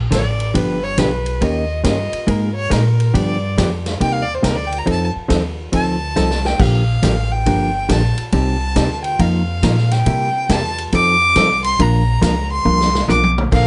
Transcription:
Already playing: A#1
0.11 A1 D3 F3 A#3 D4 A4 D5, kick, snare, hi-hat pedal, ride
0.40 ride
0.54 G1 D3 F3 B3 D4 G4 B4, kick, ride
0.83 C#5
0.98 B1 D3 F3 B3 D4 G4 B4, kick, snare, hi-hat pedal, ride
1.26 ride
1.41 D#2 D#3 A#3 C#4 G4 A#4 D#5, kick, ride
1.84 G2 D#3 A#3 C#4 G4 A#4 D#5, kick, snare, hi-hat pedal, ride
2.13 muted upright bass stroke, ride
2.27 G#2 G#3 A#3 D#4 G#4 A#4, kick, ride
2.55 C#5
2.70 A#2 G#3 A#3 D#4 G#4 A#4, kick, snare, hi-hat pedal, ride
3.00 ride
3.14 G2 D3 F3 B3 D4 G4 D5, kick, ride
3.58 F2 D3 F3 B3 D4 G4, kick, snare, hi-hat pedal, ride
3.86 snare, ride
4.00 D#2 C3 G3 A#3 D#4 G4 G5, kick, ride
4.12 F5
4.22 D5
4.34 C5
4.43 D2 C3 G3 A#3 D#4 G4 A#4, kick, snare, hi-hat pedal, ride
4.56 D5
4.67 G5
4.72 ride
4.78 A#5
4.86 F2 F3 C4 D#4 A4, kick, ride
4.91 A5
5.16 muted upright bass stroke
5.28 D#2 F3 C4 D#4 A4, kick, snare, hi-hat pedal, ride
5.72 D2 F3 C4 D#4 A4 A5, kick, ride
6.16 C2 F3 C4 D#4 A4, snare, hi-hat pedal
6.31 snare
6.45 G5, snare
6.59 A#1 D3 F3 A#3 D4 G4 F5, kick, crash
7.02 A1 D3 F3 A#3 D4 G4, kick, snare, hi-hat pedal, ride
7.32 G5
7.46 G1 D3 F3 A#3 D4 G4, kick, ride
7.89 A#1 D3 F3 A#3 D4 G4 A5, kick, snare, hi-hat pedal, ride
8.17 muted upright bass stroke, ride
8.32 C2 C3 G3 C4 D#4 G4 D5 A5, kick, ride
8.76 D2 C3 G3 C4 D#4 G4 D5, kick, snare, hi-hat pedal, ride
9.04 G5, ride
9.19 F2 F3 A#3 D#4 F4 A#4 F5, kick, ride
9.63 A#2 F3 A#3 D#4 F4 A#4, kick, snare, hi-hat pedal, ride
9.77 snare
9.91 G5, snare, ride
10.06 C3 G3 A#3 E4 G4, kick, ride
10.49 E2 C3 G3 A#3 E4 G4 A5, kick, snare, hi-hat pedal, ride
10.78 ride
10.92 F2 F3 C4 D#4 A4 D6, kick, ride
11.36 C2 F3 C4 D#4 A4, kick, snare, hi-hat pedal, ride
11.64 C6, ride
11.79 A#1 F3 A#3 D4 F4 A#4 A#5, kick, ride
12.21 C#2 F3 A#3 D4 F4 A#4, kick, snare, hi-hat pedal, ride
12.51 C6
12.65 C2 F3 A#3 D4 F4 A#4
12.81 snare
12.95 snare
13.08 B1 F3 A#3 D4 F4 A#4 D6, hi-hat pedal, high tom
13.24 high tom
13.38 mid tom
13.51 A#1 D3 F3 A#3 D4 A4 A#4 F5, kick, crash

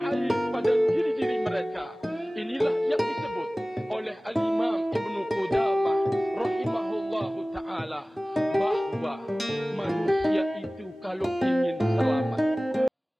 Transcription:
Already playing: G2 D3 F4
0.11 B3
0.30 G2 A#4
0.65 A4
0.88 F3
1.22 F#4
1.46 F3
2.03 F3 E4
2.24 F4
2.60 F3 A4
2.99 A#4
3.17 C3
3.57 F#4
3.77 C3
4.36 C3 E4
4.92 C3 A#4
5.31 A#4
5.51 C3 G4
5.86 E4
6.05 C3
6.12 F#4
6.45 F#4
6.64 C3 E4
7.21 C3
7.78 C3
8.17 G4
8.36 C3 D#4
8.54 G4
8.74 A#4
8.92 C3 A#3
9.28 G3
9.40 A#3
9.49 D3
9.84 E3
9.89 F4
10.06 F2 G4
10.24 D#4
10.64 F2
11.21 F2 F4
11.42 C4
11.80 A2 F4
12.00 C4
12.18 A#2
12.37 C3 D#4
12.57 C4
12.74 A#3 C4

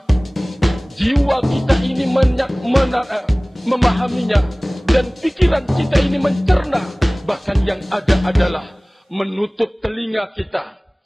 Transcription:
0.09 kick, closed hi-hat, muted conga
0.25 closed hi-hat
0.36 open hi-hat, muted conga
0.51 closed hi-hat
0.62 kick, snare, clap, high conga
0.78 closed hi-hat
0.90 open hi-hat
1.04 closed hi-hat
1.16 kick, closed hi-hat, muted conga
1.31 closed hi-hat
1.43 open hi-hat, muted conga, low conga
1.58 closed hi-hat
1.70 kick, snare, clap, high conga
1.85 closed hi-hat
1.95 open hi-hat, high conga
2.11 closed hi-hat
2.22 kick, closed hi-hat, muted conga
2.38 closed hi-hat
2.49 open hi-hat, muted conga
2.64 closed hi-hat
2.75 kick, snare, clap, high conga
2.90 closed hi-hat
3.03 open hi-hat
3.16 closed hi-hat
3.29 kick, closed hi-hat, muted conga
3.43 closed hi-hat
3.55 open hi-hat, muted conga
3.70 closed hi-hat
3.82 kick, snare, clap, high conga
3.97 closed hi-hat
4.08 open hi-hat, high conga
4.23 closed hi-hat
4.35 kick, closed hi-hat, muted conga
4.51 closed hi-hat
4.61 open hi-hat, muted conga
4.77 closed hi-hat
4.89 kick, snare, clap, high conga
5.03 closed hi-hat
5.15 open hi-hat
5.29 closed hi-hat
5.41 kick, closed hi-hat, muted conga
5.55 closed hi-hat
5.68 open hi-hat, low conga
5.83 closed hi-hat
5.95 kick, snare, clap, high conga
6.10 closed hi-hat
6.20 open hi-hat, high conga
6.36 closed hi-hat
6.48 kick, closed hi-hat, muted conga
6.64 closed hi-hat
6.74 open hi-hat, muted conga
6.90 closed hi-hat
7.01 kick, snare, clap, high conga
7.17 closed hi-hat
7.29 open hi-hat
7.42 closed hi-hat
7.55 kick, closed hi-hat, muted conga
7.69 closed hi-hat
7.81 open hi-hat, muted conga
7.96 closed hi-hat
8.08 kick, snare, clap, high conga
8.24 closed hi-hat
8.35 kick, crash, muted conga

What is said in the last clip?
Jiwa kita ini menyak, mena, eh, memahaminya dan pikiran kita ini mencerna. Bahkan yang ada adalah menutup telinga kita,